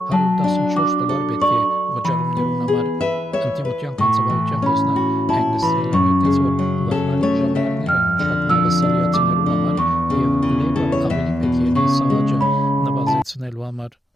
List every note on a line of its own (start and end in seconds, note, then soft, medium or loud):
0.11 1.98 F#3 medium
0.11 0.71 A5 medium
0.44 1.67 D4 medium
0.76 1.99 F#4 medium
0.76 1.41 D6 medium
1.09 2.01 A4 medium
1.41 2.02 D5 medium
1.41 2.00 C#6 medium
2.05 3.95 E3 medium
2.05 3.63 B5 medium
2.37 3.01 B3 soft
2.68 3.95 G#4 medium
3.01 3.33 B4 soft
3.01 3.31 E5 medium
3.33 3.64 C#5 medium
3.33 3.97 E5 medium
3.65 3.96 B4 soft
3.98 5.90 A2 medium
3.98 4.61 C#6 medium
4.30 5.57 E3 soft
4.62 5.89 C#4 medium
4.62 5.33 B5 medium
4.96 5.91 F#4 soft
5.29 5.92 E4 soft
5.29 5.63 A5 medium
5.62 5.93 E3 soft
5.62 5.77 B5 medium
5.93 7.55 F#2 medium
5.93 6.86 C#6 medium
6.25 7.23 C#3 medium
6.59 7.82 F#3 medium
6.91 7.83 C#4 medium
6.91 7.20 A4 medium
7.23 7.84 A3 medium
7.23 7.52 C#5 medium
7.55 7.85 C#3 soft
7.55 7.84 E5 soft
7.86 9.75 F2 medium
7.86 8.53 F6 medium
8.19 9.43 D3 soft
8.50 9.75 F3 medium
8.50 9.16 E6 medium
8.82 9.76 D4 medium
9.14 9.77 A3 soft
9.14 9.80 D6 medium
9.46 9.78 D3 soft
9.77 11.05 E2 medium
9.77 10.73 C#6 medium
10.10 11.06 C#3 soft
10.42 11.07 E3 soft
10.76 11.08 E4 soft
10.76 10.91 A4 medium
10.92 11.08 C#5 medium
11.10 11.74 E2 medium
11.10 11.72 E5 medium
11.43 11.75 B2 soft
11.75 13.22 C#3 medium
11.75 12.37 C#6 medium
12.10 13.22 G#3 medium
12.41 13.22 C#4 soft
12.41 13.09 B5 medium
13.07 13.22 E4 soft
13.07 13.22 A5 medium